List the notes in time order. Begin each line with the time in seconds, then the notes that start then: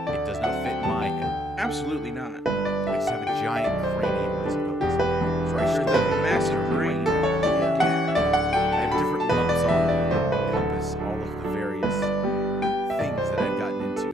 0.07 D2 D5
0.34 E5
0.44 F#3 C4 A4 F#5
0.65 G5
0.83 E2 G3 B3 G4 A5
1.02 G5
1.22 D2 G5
1.65 D3 D4 A4 F#5
2.46 G1 G2 B4
2.65 D5
2.87 D3 D4 G4 E5
3.07 F#5
3.27 D3 D4 G4 G5
3.56 E5
3.64 B0 B1 D5
3.83 C5
4.03 D3 D4 G4 B4
4.45 D3 D4 G4
4.81 E1 E2 G4
5.00 B4
5.21 E3 D4 G4
5.58 E3 D4 G4 E5
5.87 C5
5.94 G1 G2 B4
6.11 A4
6.31 E3 B3 G4
6.71 E3 B3 G4
7.06 A0 A1 A4
7.23 C#5
7.43 E3 C#4 G4 D5
7.62 E5
7.80 E3 C#4 G4 F#5
8.08 E5
8.15 D1 D2 D5
8.33 F#5
8.53 F#3 D4 A4 G5
8.72 A5
8.92 F#3 D4 A4 B5
9.20 A5
9.29 E1 E2 B4
9.49 D5
9.68 E3 D4 G4 E5
9.89 D5
10.11 C1 C2 E3 E4 A4 C5
10.32 B4
10.53 D1 D2 A4
11.00 F#3 D4 A4
11.43 F#3 D4 A4
11.83 G1 G2 B4
12.02 D5
12.23 G3 B3 G4
12.62 G3 B3 G4 G5
12.90 E5
12.99 B0 B1 D5
13.18 C5
13.38 G3 B3 D4 B4
13.80 G3 B3 D4
13.96 A4